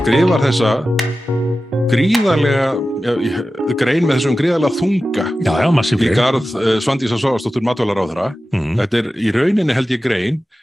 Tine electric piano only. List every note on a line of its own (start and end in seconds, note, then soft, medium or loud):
0.00 0.11 C#4 medium
0.00 0.13 F4 medium
0.00 0.13 G#4 medium
0.00 0.12 G#5 medium
0.12 0.70 A#2 medium
0.12 0.70 C#4 medium
0.12 0.70 F#4 medium
0.12 0.70 A#4 medium
0.12 0.39 A#5 medium
0.85 1.09 A#2 medium
0.85 1.09 C#4 medium
0.85 1.09 F#4 medium
0.85 1.09 A#4 medium
1.28 1.52 A#2 medium
1.28 1.52 C#4 medium
1.28 1.52 F#4 medium
1.28 1.52 A#4 medium
1.72 2.04 A#2 medium
1.72 2.04 C#4 medium
1.72 2.04 F#4 medium
1.72 2.04 C5 medium
2.30 2.53 A#2 medium
2.30 2.53 C#4 medium
2.30 2.54 F#4 medium
2.30 2.54 A#4 medium
2.72 2.96 C#4 medium
2.72 2.97 D#4 medium
2.72 2.97 G#4 medium
3.16 3.40 C#4 medium
3.16 3.40 D#4 medium
3.16 3.40 F4 medium
3.59 3.83 C#4 medium
3.59 3.83 D#4 medium
3.59 3.83 G#4 medium
4.03 4.35 C#4 medium
4.03 4.35 D#4 medium
4.03 4.35 G#4 medium
4.61 4.84 C#4 medium
4.61 4.84 D#4 medium
4.61 4.85 F4 medium
5.01 8.43 A#3 medium
5.01 8.45 D#4 medium
5.01 8.47 F#4 medium